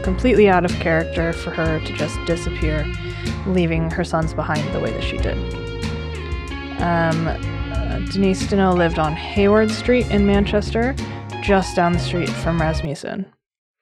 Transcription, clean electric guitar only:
\new Staff \with { instrumentName = "Clean electric guitar" } { \time 4/4 \key bes \minor \tempo 4 = 93 <aes des' f' c''>8 r8 <aes des' f' c''>8 r4 <des' f' c''>8 <aes des' f' c''>8 <des' f' c''>8 | r4 <aes des' f' c''>8 r4 <des' f' c''>8 <aes des' f' c''>8 <des' f' c''>8 | r4 <aes des' f' c''>8 r4 <des' f' c''>8 <aes des' f' c''>8 <des' f' c''>8 | r4 <aes des' f' c''>8 r4 <des' f' c''>8 <aes des' f' c''>8 <des' f' c''>8 |
<ges des' f' bes'>8 r8 <ges des' f' bes'>8 r4 <des' f' bes'>8 <ges des' f' bes'>8 <des' f' bes'>8 | }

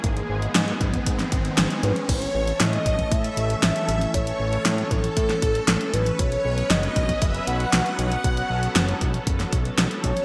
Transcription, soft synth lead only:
\new Staff \with { instrumentName = "Soft synth lead" } { \time 4/4 \key a \lydian \tempo 4 = 117 r2. r8 b'8 | cis''4 dis''4 e''4 e''4 | cis''4. a'2 b'8 | cis''4 dis''4 e''8 fis''4 fis''8~ |
fis''4. r2 cis''8 | }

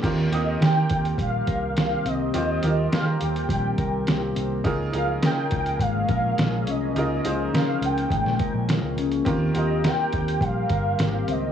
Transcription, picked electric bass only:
\new Staff \with { instrumentName = "Picked electric bass" } { \clef bass \time 4/4 \key ees \mixolydian \tempo 4 = 104 ees,8 ees,8 ees8 ees,8 bes,,8 c,4 c,8 | ees,8 ees,8 ees8 ees,8 bes,,8 c,8 c,8 c,8 | des,8 des,8 des8 des,8 aes,,8 bes,,8 bes,,8 c,8 | des,8 des,8 des8 des,8 aes,,16 bes,,16 r16 bes,,8 des,16 des,8 |
ees,8 ees,8. r16 ees,8 bes,,8 g,,8 aes,,8 des,8 | }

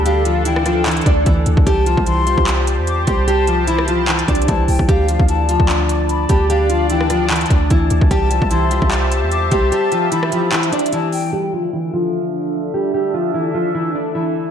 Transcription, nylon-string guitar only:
\new Staff \with { instrumentName = "Nylon-string guitar" } { \time 4/4 \key d \minor \tempo 4 = 149 <g g'>8 <f f'>8 <e e'>8 <f f'>8 <e e'>8 <d' d''>8 <e e'>4 | <g g'>8 <f f'>8 <e e'>8 <g f'>2 <g g'>8 | <g g'>8 <f f'>8 <e e'>8 <f f'>8 <e e'>8 <d' d''>8 <e e'>4 | <g g'>8 <f f'>8 <e e'>8 <f f'>2 <g g'>8 |
<g g'>8 <f f'>8 <e e'>8 <f f'>8 <e e'>8 <d' d''>8 <e e'>4 | <g g'>8 <f f'>8 <e e'>8 <g f'>2 <g g'>8 | <g g'>8 <f f'>8 <e e'>8 <f f'>8 <e e'>8 <d' d''>8 <e e'>4 | <g g'>8 <f f'>8 <e e'>8 <f f'>2 <g g'>8 |
<g g'>8 <f f'>8 <e e'>8 <f f'>8 <e e'>8 <d' d''>8 <e e'>4 | }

